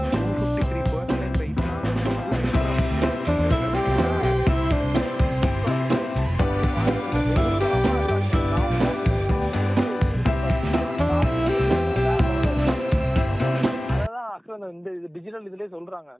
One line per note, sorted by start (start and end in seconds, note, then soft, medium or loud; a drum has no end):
0.00 0.18 C4 loud
0.00 snare soft
0.12 0.30 A1 medium
0.12 0.40 C4 medium
0.12 0.22 C4 medium
0.12 0.40 E4 medium
0.12 0.23 E4 medium
0.12 0.40 G4 medium
0.12 0.23 G4 medium
0.12 0.41 C5 medium
0.12 0.23 C5 medium
0.12 snare loud
0.12 closed hi-hat medium
0.17 0.66 D4 loud
0.37 0.54 B1 medium
0.37 open hi-hat soft
0.60 0.79 C2 loud
0.60 1.30 C3 medium
0.60 0.88 C4 medium
0.60 0.89 E4 medium
0.60 0.89 G4 medium
0.60 0.89 C5 medium
0.60 kick loud
0.60 closed hi-hat medium
0.64 1.11 C4 medium
0.85 1.03 B1 medium
0.85 kick medium
0.85 closed hi-hat medium
1.08 1.36 C2 medium
1.08 1.37 C4 medium
1.08 1.19 C4 medium
1.08 1.37 E4 medium
1.08 1.19 E4 medium
1.08 1.37 G4 medium
1.08 1.20 G4 medium
1.08 1.38 C5 medium
1.08 1.20 C5 medium
1.08 snare loud
1.08 closed hi-hat medium
1.34 kick medium
1.34 closed hi-hat medium
1.46 1.55 D2 medium
1.56 1.76 E2 medium
1.56 1.85 C4 medium
1.56 1.85 E4 medium
1.56 1.86 G4 medium
1.56 1.86 B4 medium
1.56 kick medium
1.56 snare medium
1.82 2.18 A1 medium
1.82 snare medium
1.96 snare medium
2.05 2.33 C4 medium
2.05 2.16 C4 medium
2.05 2.34 E4 medium
2.05 2.16 E4 medium
2.05 2.34 G4 medium
2.05 2.16 G4 medium
2.05 2.34 C5 medium
2.05 2.17 C5 medium
2.05 snare medium
2.31 2.48 B1 medium
2.31 snare medium
2.44 snare medium
2.53 2.81 C2 loud
2.53 3.23 C3 medium
2.53 2.82 C4 loud
2.53 3.23 C4 loud
2.53 3.23 E4 loud
2.53 2.82 E4 loud
2.53 2.82 G4 loud
2.53 3.23 G4 loud
2.53 2.83 C5 loud
2.53 5.84 C5 medium
2.53 2.83 E5 loud
2.53 5.84 C6 loud
2.53 kick loud
2.53 crash loud
2.79 kick medium
2.79 ride medium
2.91 3.08 D2 medium
3.02 3.12 C4 medium
3.02 3.30 C4 medium
3.02 3.30 E4 medium
3.02 3.13 E4 medium
3.02 3.13 G4 medium
3.02 3.31 G4 medium
3.02 3.31 C5 medium
3.02 3.13 C5 medium
3.02 3.31 E5 loud
3.02 snare loud
3.02 ride medium
3.26 3.36 E2 medium
3.26 3.50 D4 medium
3.26 3.46 E4 medium
3.26 3.46 G4 medium
3.26 3.46 C5 medium
3.26 3.49 D5 medium
3.26 ride medium
3.38 3.47 E2 medium
3.49 3.77 B1 medium
3.49 3.64 C4 medium
3.49 3.70 D4 medium
3.49 3.64 E4 medium
3.49 3.77 E4 loud
3.49 3.71 F4 medium
3.49 3.64 G4 medium
3.49 3.71 A4 loud
3.49 3.65 C5 medium
3.49 3.73 E5 medium
3.49 3.65 E5 medium
3.49 kick medium
3.49 ride medium
3.73 3.88 C4 medium
3.73 3.95 C4 medium
3.73 3.88 E4 medium
3.73 3.95 E4 medium
3.73 3.88 G4 medium
3.73 4.23 G4 loud
3.73 3.95 G4 loud
3.73 3.89 C5 medium
3.73 3.89 D5 medium
3.73 4.20 G5 loud
3.73 ride medium
3.86 3.96 C2 medium
3.86 snare soft
3.98 4.16 E2 medium
3.98 4.27 C4 medium
3.98 4.09 C4 medium
3.98 4.09 E4 medium
3.98 4.27 E4 medium
3.98 4.27 G4 medium
3.98 4.09 G4 medium
3.98 4.27 C5 medium
3.98 4.10 C5 loud
3.98 4.27 E5 medium
3.98 snare loud
3.98 ride medium
4.22 4.40 B1 medium
4.22 4.50 G4 loud
4.22 4.45 G5 medium
4.22 ride medium
4.46 4.73 C2 loud
4.46 5.16 C3 medium
4.46 4.75 C4 loud
4.46 4.75 E4 medium
4.46 4.74 E4 loud
4.46 4.75 G4 medium
4.46 4.75 C5 medium
4.46 4.71 E5 medium
4.46 4.76 E5 loud
4.46 kick loud
4.46 ride medium
4.71 4.98 D4 medium
4.71 4.95 D5 medium
4.71 kick medium
4.71 ride medium
4.82 5.01 C2 medium
4.94 5.23 C4 medium
4.94 5.05 C4 medium
4.94 5.68 C4 medium
4.94 5.23 E4 medium
4.94 5.05 E4 medium
4.94 5.23 G4 medium
4.94 5.06 G4 medium
4.94 5.23 C5 medium
4.94 5.68 C5 medium
4.94 5.06 C5 medium
4.94 5.23 D5 medium
4.94 snare loud
4.94 ride medium
5.19 5.29 D2 loud
5.19 kick medium
5.19 ride medium
5.31 5.40 C2 medium
5.42 5.61 G1 loud
5.42 5.57 C4 medium
5.42 5.57 E4 medium
5.42 5.57 G4 medium
5.42 5.58 C5 medium
5.42 5.58 G5 medium
5.42 kick loud
5.42 ride medium
5.66 5.94 C3 loud
5.66 5.81 C4 medium
5.66 5.81 E4 medium
5.66 5.81 G4 medium
5.66 5.82 C5 medium
5.66 5.82 E5 medium
5.66 ride medium
5.90 6.01 C4 medium
5.90 6.19 C4 medium
5.90 6.19 E4 medium
5.90 6.01 E4 medium
5.90 6.00 E4 medium
5.90 6.20 G4 medium
5.90 6.02 G4 loud
5.90 6.02 C5 medium
5.90 6.20 C5 medium
5.90 6.00 E5 medium
5.90 6.20 E5 medium
5.90 snare loud
5.90 ride medium
6.00 6.08 F4 medium
6.00 6.08 F5 medium
6.09 6.16 G4 medium
6.09 6.17 G5 medium
6.15 6.24 C2 medium
6.15 6.25 A4 medium
6.15 6.24 A5 medium
6.15 ride medium
6.24 6.36 F1 medium
6.24 6.32 B4 medium
6.24 6.32 B5 medium
6.33 6.41 C5 medium
6.33 6.40 C6 loud
6.39 7.08 G2 medium
6.39 6.68 B3 loud
6.39 7.08 B3 loud
6.39 6.68 D4 loud
6.39 7.08 D4 loud
6.39 7.08 G4 loud
6.39 6.68 G4 loud
6.39 6.68 B4 loud
6.39 6.68 D5 loud
6.39 9.98 D5 medium
6.39 9.98 D6 loud
6.39 kick loud
6.39 ride medium
6.63 kick medium
6.63 ride medium
6.76 6.94 A1 loud
6.76 snare soft
6.87 6.98 B3 medium
6.87 7.16 B3 medium
6.87 6.98 D4 medium
6.87 7.16 D4 medium
6.87 7.16 G4 medium
6.87 6.98 G4 medium
6.87 7.16 B4 medium
6.87 6.98 B4 loud
6.87 7.17 F5 loud
6.87 snare loud
6.87 ride medium
7.12 7.21 B1 medium
7.12 7.32 D4 medium
7.12 7.38 D4 medium
7.12 7.32 G4 medium
7.12 7.32 B4 medium
7.12 7.35 D5 medium
7.12 ride medium
7.24 7.33 B1 medium
7.34 7.63 G1 medium
7.34 7.50 B3 medium
7.34 7.55 D4 medium
7.34 7.50 D4 medium
7.34 7.60 E4 loud
7.34 7.55 F4 medium
7.34 7.50 G4 medium
7.34 7.55 A4 loud
7.34 7.51 B4 medium
7.34 7.60 E5 medium
7.34 7.51 F5 medium
7.34 kick medium
7.34 ride medium
7.59 7.79 B3 medium
7.59 7.74 B3 medium
7.59 7.79 D4 medium
7.59 7.74 D4 medium
7.59 7.79 G4 loud
7.59 8.05 G4 loud
7.59 7.75 G4 medium
7.59 7.75 B4 medium
7.59 7.75 E5 medium
7.59 8.05 G5 medium
7.59 ride medium
7.73 7.82 B1 medium
7.84 8.03 D2 loud
7.84 8.12 B3 medium
7.84 7.95 B3 medium
7.84 8.13 D4 medium
7.84 7.95 D4 medium
7.84 8.13 G4 medium
7.84 7.95 G4 medium
7.84 8.13 B4 medium
7.84 7.95 B4 medium
7.84 8.13 D5 medium
7.84 snare loud
7.84 ride medium
8.08 8.27 G2 medium
8.08 8.19 G4 loud
8.08 8.19 G5 medium
8.08 open hi-hat medium
8.08 ride medium
8.31 8.60 G1 loud
8.31 9.02 G2 medium
8.31 8.61 B3 loud
8.31 8.61 D4 medium
8.31 8.59 E4 loud
8.31 8.62 G4 medium
8.31 8.62 B4 medium
8.31 8.62 D5 loud
8.31 8.54 E5 medium
8.31 kick loud
8.31 hi-hat pedal medium
8.31 ride medium
8.56 8.83 F4 medium
8.56 8.81 F5 medium
8.56 kick medium
8.56 ride medium
8.69 8.87 B1 medium
8.69 snare soft
8.80 8.91 B3 medium
8.80 9.09 B3 medium
8.80 9.09 D4 medium
8.80 8.91 D4 medium
8.80 9.09 G4 medium
8.80 8.91 G4 medium
8.80 9.54 G4 medium
8.80 9.09 B4 medium
8.80 8.92 B4 medium
8.80 9.10 E5 medium
8.80 9.53 G5 medium
8.80 snare loud
8.80 ride medium
9.05 9.14 A1 medium
9.05 kick loud
9.05 ride medium
9.19 9.27 G1 medium
9.28 9.47 D2 loud
9.28 9.43 B3 medium
9.28 9.43 D4 medium
9.28 9.43 G4 medium
9.28 9.44 B4 medium
9.28 9.44 D5 medium
9.28 kick medium
9.28 ride medium
9.53 9.81 G2 loud
9.53 9.67 B3 medium
9.53 9.67 D4 medium
9.53 9.68 G4 medium
9.53 9.68 B4 medium
9.53 9.68 D5 medium
9.53 ride medium
9.77 9.87 B3 medium
9.77 10.05 B3 medium
9.77 9.88 D4 loud
9.77 10.06 D4 medium
9.77 9.88 G4 loud
9.77 10.06 G4 medium
9.77 9.88 B4 loud
9.77 10.06 B4 medium
9.77 10.06 D5 medium
9.77 snare loud
9.77 ride medium
10.01 10.10 G1 medium
10.01 kick medium
10.01 ride medium
10.14 10.23 B1 medium
10.25 10.53 C2 loud
10.25 10.95 C3 medium
10.25 10.54 C4 loud
10.25 10.95 C4 loud
10.25 10.54 E4 loud
10.25 10.95 E4 loud
10.25 10.94 G4 loud
10.25 10.54 G4 loud
10.25 10.54 C5 loud
10.25 13.72 E5 medium
10.25 10.55 E5 loud
10.25 13.72 E6 loud
10.25 kick loud
10.25 ride medium
10.50 kick medium
10.50 ride medium
10.63 10.80 D2 medium
10.63 snare soft
10.73 11.02 C4 medium
10.73 10.84 C4 medium
10.73 11.02 E4 medium
10.73 10.84 E4 medium
10.73 10.84 G4 medium
10.73 11.02 G4 medium
10.73 11.03 C5 medium
10.73 10.85 C5 medium
10.73 11.03 E5 medium
10.73 snare loud
10.73 ride medium
10.98 11.07 E2 medium
10.98 11.26 D4 loud
10.98 11.17 E4 medium
10.98 11.18 G4 medium
10.98 11.17 C5 medium
10.98 11.21 D5 medium
10.98 ride medium
11.10 11.19 E2 medium
11.22 11.49 B1 medium
11.22 11.36 C4 medium
11.22 11.42 D4 medium
11.22 11.37 E4 medium
11.22 11.50 E4 loud
11.22 11.42 F4 medium
11.22 11.37 G4 medium
11.22 11.42 A4 loud
11.22 11.37 C5 medium
11.22 11.47 E5 medium
11.22 11.37 E5 medium
11.22 kick medium
11.22 ride medium
11.46 11.66 C4 medium
11.46 11.61 C4 medium
11.46 11.66 E4 medium
11.46 11.61 E4 medium
11.46 11.66 G4 medium
11.46 11.61 G4 medium
11.46 11.96 G4 loud
11.46 11.61 C5 medium
11.46 11.62 E5 medium
11.46 11.94 G5 medium
11.46 ride medium
11.59 11.68 C2 medium
11.59 snare soft
11.71 11.89 E2 loud
11.71 11.81 C4 medium
11.71 11.99 C4 medium
11.71 11.81 E4 medium
11.71 11.99 E4 medium
11.71 11.81 G4 loud
11.71 11.99 G4 medium
11.71 11.81 C5 medium
11.71 12.00 C5 medium
11.71 12.00 E5 medium
11.71 snare loud
11.71 ride medium
11.95 12.13 B1 medium
11.95 12.22 G4 loud
11.95 12.18 G5 medium
11.95 ride medium
12.19 12.46 C2 loud
12.19 12.88 C3 medium
12.19 12.47 C4 medium
12.19 12.47 E4 medium
12.19 12.47 E4 loud
12.19 12.48 G4 medium
12.19 12.48 C5 medium
12.19 12.45 E5 medium
12.19 12.48 G5 loud
12.19 kick loud
12.19 ride medium
12.43 12.71 D4 medium
12.43 12.69 D5 medium
12.43 kick medium
12.43 ride medium
12.56 12.73 C2 medium
12.56 snare soft
12.67 12.77 C4 medium
12.67 12.96 C4 medium
12.67 13.41 C4 medium
12.67 12.78 E4 medium
12.67 12.96 E4 medium
12.67 12.78 G4 medium
12.67 12.96 G4 medium
12.67 12.78 C5 medium
12.67 12.96 C5 medium
12.67 13.41 C5 medium
12.67 12.97 G5 medium
12.67 snare loud
12.67 ride medium
12.91 13.01 D2 medium
12.91 kick loud
12.91 ride medium
13.04 13.13 C2 medium
13.16 13.34 G1 loud
13.16 13.30 C4 medium
13.16 13.30 E4 medium
13.16 13.31 G4 medium
13.16 13.31 C5 medium
13.16 13.31 E5 medium
13.16 kick medium
13.16 ride medium
13.40 13.67 C3 loud
13.40 13.54 C4 medium
13.40 13.54 E4 medium
13.40 13.55 G4 medium
13.40 13.55 C5 medium
13.40 13.55 E5 medium
13.40 ride medium
13.53 snare soft
13.64 13.74 C4 medium
13.64 13.93 C4 medium
13.64 13.74 E4 loud
13.64 13.93 E4 medium
13.64 13.75 G4 loud
13.64 13.93 G4 medium
13.64 13.75 C5 loud
13.64 13.94 C5 medium
13.64 13.94 E5 loud
13.64 snare loud
13.64 ride medium
13.81 13.89 G4 medium
13.81 13.89 G5 medium
13.89 13.98 C2 medium
13.89 13.97 A4 medium
13.89 13.97 A5 medium
13.89 ride medium
13.97 14.05 B4 medium
13.97 14.05 B5 medium
14.01 14.07 F1 medium